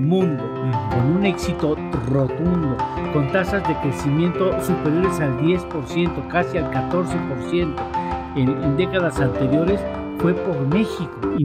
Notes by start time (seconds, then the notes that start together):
Already playing: C4 D4 F4 C5 D5
0.21 C3 A4
0.38 E4
0.56 C4
0.73 D4 A5
0.90 F3 F4 G5, calabash thump
1.00 calabash click
1.22 D5 F5 G5
1.34 calabash click
1.42 C4 C5, calabash thump
1.59 calabash click
1.77 F3, calabash click
1.93 C4, calabash thump, calabash click
2.03 calabash click
2.19 calabash click
2.29 C3 A4
2.37 calabash click
2.45 E4, calabash thump
2.55 calabash click
2.62 C4, calabash click
2.79 D4 A5, calabash click
2.96 F3, calabash thump
3.04 D5, calabash click
3.14 E5
3.23 F5
3.29 E5 F5
3.39 D5, calabash click
3.47 C4 E5 G5, calabash thump
3.56 F5
3.65 E5 A5, calabash click
3.75 D5
3.82 F3 C5
3.91 B4
3.99 C5, calabash thump, calabash click
4.08 D5, calabash click
4.17 B4
4.25 A4, calabash click
4.34 C3 B4
4.42 C5, calabash click
4.51 A4 E5, calabash thump
4.59 F4, calabash click
4.68 C4 G4 G5, calabash click
4.77 A4
4.86 F4, calabash click
4.95 E4
5.02 F3 F4 C6, calabash thump
5.11 calabash click
5.38 D5
5.46 calabash click
5.55 C4, calabash thump
5.71 calabash click
5.89 F3, calabash click
6.06 C4, calabash thump, calabash click
6.15 calabash click
6.32 calabash click
6.40 C3 A4
6.49 calabash click
6.57 E4 E5, calabash thump
6.66 calabash click
6.75 C4 G5, calabash click
6.91 D4, calabash click
7.09 F3 F4 F5, calabash thump
7.18 calabash click
7.44 D5, calabash click
7.60 C4, calabash thump
7.78 G5, calabash click
7.94 F3 A5
8.11 C4 G5, calabash thump, calabash click
8.37 calabash click
8.46 C3 A4, calabash click
8.62 E4 E5, calabash thump, calabash click
8.81 C4
9.00 D4, calabash click
9.16 G2 B4, calabash thump, calabash click
9.34 D5 E5
9.41 calabash click
9.52 E5
9.60 calabash click
9.68 D3 B4 D5, calabash thump, calabash click
9.77 calabash click
9.86 D5
9.94 calabash click
10.19 F3 A4, calabash thump, calabash click
10.36 F4 C5
10.45 calabash click
10.53 B4
10.63 calabash click
10.71 F4 A4 C5, calabash thump, calabash click
10.89 G4
10.97 calabash click
11.06 calabash click
11.22 G2, calabash thump, calabash click
11.31 E5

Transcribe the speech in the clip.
mundo, con un éxito rotundo, con tasas de crecimiento superiores al 10%, casi al 14% en, en décadas anteriores, fue por México y